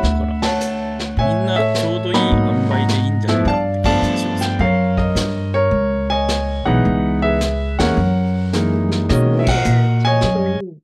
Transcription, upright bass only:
0.03 1.13 D2 medium
1.17 2.27 A2 medium
2.32 3.42 G#2 medium
3.45 3.98 G2 medium
4.02 4.55 G2 medium
4.59 5.12 F#2 medium
5.15 5.68 G2 medium
5.71 6.62 C#2 medium
6.67 6.84 B1 medium
6.85 7.76 C#2 medium
7.79 7.96 E2 medium
7.97 9.06 F#2 medium
9.10 9.64 B2 medium
9.65 10.20 A#2 medium
10.22 10.58 F#2 medium

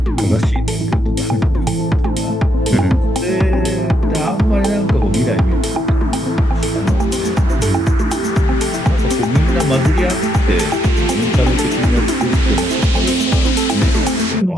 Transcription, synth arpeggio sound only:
0.06 0.13 A3 loud
0.18 0.21 E4 medium
0.31 0.36 A3 medium
0.56 0.60 C4 loud
0.68 0.75 A4 loud
0.80 0.88 E4 medium
0.93 0.98 A3 loud
1.05 1.13 A3 loud
1.17 1.20 C4 medium
1.30 1.35 A3 medium
1.55 1.58 C4 loud
1.67 1.75 A4 loud
1.80 1.87 E4 medium
1.92 1.97 E4 loud
2.04 2.12 A3 loud
2.17 2.20 E4 medium
2.29 2.34 A3 medium
2.54 2.59 C4 loud
2.66 2.74 A4 loud
2.79 2.86 E4 medium
2.91 2.96 A3 loud
3.04 3.11 A3 loud
3.16 3.19 C4 loud
3.28 3.33 A3 medium
3.53 3.56 C4 loud
3.65 3.73 A4 loud
3.78 3.85 E4 medium
3.90 3.95 E4 loud
4.03 4.10 A3 loud
4.15 4.18 E4 medium
4.28 4.32 A3 medium
4.52 4.57 C4 loud
4.64 4.72 A4 loud
4.77 4.84 E4 medium
4.89 4.94 A3 loud
5.02 5.09 A3 loud
5.14 5.17 C4 loud
5.27 5.32 A3 medium
5.51 5.54 C4 loud
5.64 5.71 A4 loud
5.76 5.84 E4 medium
5.88 5.93 E4 loud
6.01 6.08 A3 loud
6.13 6.18 C4 medium
6.26 6.33 C4 medium
6.38 6.46 A3 medium
6.51 6.56 C4 medium
6.63 6.68 A4 medium
6.75 6.78 E4 medium
6.88 6.93 A3 loud
7.00 7.08 A3 loud
7.12 7.15 C4 loud
7.25 7.30 A3 medium
7.50 7.53 C4 loud
7.62 7.70 A4 loud
7.75 7.82 E4 medium
7.87 7.92 E4 loud
7.99 8.07 A3 loud
8.12 8.15 E4 medium
8.24 8.29 A3 medium
8.49 8.54 C4 loud
8.61 8.69 A4 loud
8.74 8.81 E4 medium
8.86 8.91 A3 medium
8.99 9.06 A3 loud
9.11 9.14 C4 loud
9.23 9.28 A3 medium
9.48 9.51 C4 loud
9.60 9.68 A4 medium
9.73 9.80 E4 medium
9.85 9.90 E4 loud
9.98 10.05 A3 loud
10.10 10.13 E4 medium
10.23 10.27 A3 medium
10.47 10.52 C4 loud
10.60 10.67 A4 loud
10.72 10.79 E4 medium
10.84 10.89 A3 loud
10.97 11.04 A3 loud
11.09 11.12 C4 loud
11.22 11.27 A3 medium
11.47 11.49 C4 loud
11.59 11.66 A4 loud
11.71 11.79 E4 medium
11.83 11.89 E4 loud
11.96 12.03 A3 loud
12.08 12.11 E4 medium
12.21 12.26 A3 medium
12.46 12.51 C4 loud
12.58 12.65 A4 loud
12.70 12.78 E4 medium
12.83 12.88 A3 loud
12.95 13.03 A3 loud
13.07 13.10 C4 loud
13.20 13.25 A3 medium
13.45 13.48 C4 loud
13.57 13.65 A4 loud
13.70 13.77 E4 medium
13.82 13.87 E4 loud
13.94 14.02 A3 loud
14.07 14.12 C4 medium
14.19 14.27 A3 medium

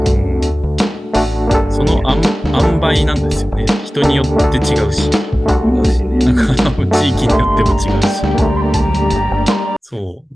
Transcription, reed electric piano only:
0.00 1.13 A3 medium
0.00 1.15 D4 medium
0.00 1.16 F#4 medium
0.00 1.17 A4 medium
1.13 1.46 A3 medium
1.13 1.47 D4 medium
1.13 1.48 F#4 medium
1.13 1.48 A4 medium
1.47 2.54 A#3 medium
1.47 2.55 D4 medium
1.52 2.56 G4 medium
1.52 2.57 A4 loud
2.56 3.99 A#3 medium
2.56 4.00 D4 medium
2.61 4.01 G4 medium
2.61 4.02 A4 medium
4.02 4.35 A#3 medium
4.02 4.36 D4 medium
4.02 4.37 G4 medium
4.02 4.37 A4 medium
4.36 5.43 A3 medium
4.36 5.44 D4 medium
4.41 5.45 F#4 medium
4.41 5.47 A4 loud
5.46 6.88 A3 medium
5.46 6.89 D4 medium
5.51 6.90 F#4 medium
5.51 6.92 A4 medium
6.91 7.25 A3 medium
6.91 7.25 D4 medium
6.91 7.26 F#4 medium
6.91 7.26 A4 loud
7.26 8.32 A#3 medium
7.26 8.34 D4 medium
7.31 8.36 A3 medium
7.31 8.35 G4 medium
8.34 9.77 A#3 medium
8.34 9.77 D4 medium
8.39 9.77 A3 medium
8.39 9.77 G4 medium

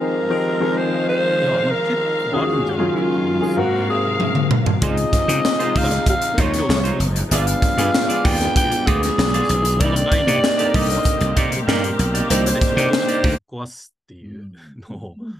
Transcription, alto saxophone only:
0.00 0.79 A#4 loud
0.78 1.08 C5 loud
1.09 1.72 C5 loud
1.71 2.35 A#4 loud
2.33 2.66 G#4 medium
2.65 2.95 F4 medium
2.96 3.60 F4 medium
3.58 3.89 F#4 loud
3.90 4.47 G#4 medium
4.83 5.79 D#5 loud
5.78 6.08 F5 loud
6.09 6.42 F5 loud
6.40 7.01 C#5 medium
7.32 8.27 F5 loud
8.25 8.56 G5 loud
8.57 8.89 G5 loud
8.87 9.82 G#4 loud
9.81 10.76 D5 loud
10.74 11.41 D#5 loud
11.68 12.26 A#4 medium
12.31 13.38 C5 loud

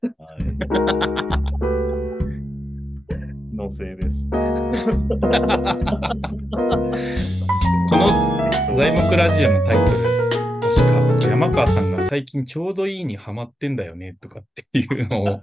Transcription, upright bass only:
0.40 1.15 C#2 medium
1.30 2.05 C#2 medium
2.20 2.95 C#2 medium
3.11 3.86 C#2 medium
4.01 4.76 C#2 medium
4.91 5.66 C#2 medium
5.81 6.56 C#2 medium
6.72 7.14 C#2 medium
7.17 7.59 F#2 medium
7.61 8.04 F2 medium
8.07 8.78 C#2 medium
8.82 muted upright bass stroke soft
8.96 9.83 F#2 medium
9.86 10.73 A#2 medium
10.76 11.48 B2 medium
11.51 11.65 F#2 medium
11.66 12.09 F#2 medium

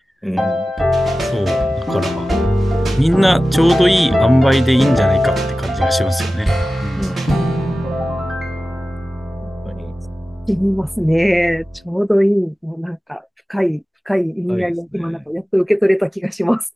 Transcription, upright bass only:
0.78 1.16 F1 medium
1.19 1.58 C2 medium
1.60 2.25 D2 medium
2.29 2.43 D2 medium
2.43 3.08 G1 medium
3.12 3.26 B1 medium
3.26 3.92 C2 medium
3.96 muted upright bass stroke soft
4.10 4.75 F2 medium
4.79 muted upright bass stroke soft
4.94 5.73 C2 medium
5.77 6.42 F2 medium
6.46 6.59 F#2 medium
6.60 6.99 C2 medium
7.02 7.27 C3 medium
7.29 11.73 F1 medium

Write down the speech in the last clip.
うん。そう。だから、みんなちょうどいい塩梅でいいんじゃないかって感じがしますよね。うんうんうん本当に。染みますね。ちょうどいい。もうなんか深い、深い意味合いを深いですね今なんかやっと受け取れた気がします。